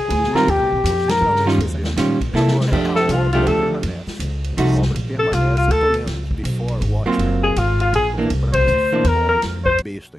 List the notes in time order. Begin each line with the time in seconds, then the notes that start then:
Already playing: G#4 G#5
0.10 D2, ride
0.24 snare
0.33 D#3 G3 C4 F4 A#4 A#5, muted upright bass stroke, snare
0.47 D#2 G4 G5, ride
0.60 C2
0.72 A#1
0.84 F2, hi-hat pedal, ride
1.09 A#4 A#5, snare, ride
1.21 G2
1.36 snare
1.46 D#3 G3 C#4 F4, snare
1.58 D#2, ride
1.84 snare
1.96 A#2 D#3 G3 C#4 F4, snare, hi-hat pedal, ride
2.21 kick, ride
2.33 C3 A#3 E4 A4, snare
2.48 snare
2.60 snare
2.72 F2 F3 A3 D4 G4, kick, crash
2.95 A4, snare
3.08 C2 F4, hi-hat pedal, ride
3.33 F3 A3 D4 F4 G4, ride
3.46 D2 A4, ride
3.83 F2, ride
4.07 muted upright bass stroke, snare
4.19 C#2, hi-hat pedal, ride
4.44 ride
4.57 C2 F3 A3 D#4 F#4, hi-hat pedal, ride
4.82 snare
4.94 A#1, ride
5.18 A4
5.32 C2 F4, hi-hat pedal, ride
5.57 F4, ride
5.68 D2 A4, ride
5.94 ride
6.06 C#2, snare, ride
6.31 kick
6.44 B1, hi-hat pedal, ride
6.68 ride
6.81 G#1, ride
7.05 F#3 A#3 C4 F4, muted upright bass stroke
7.18 F#1, ride
7.43 G#4
7.56 G#1 F4, hi-hat pedal, ride
7.80 F4, ride
7.93 A#1 G#4, ride
8.18 E3 A#3 D4
8.30 C2, ride
8.53 C5, kick, ride
8.67 D2, hi-hat pedal
8.92 E3 A#3 D4
9.05 E2 A#4, ride
9.29 A#4
9.42 F2, snare, ride
9.65 C5, kick
9.78 G2, hi-hat pedal, ride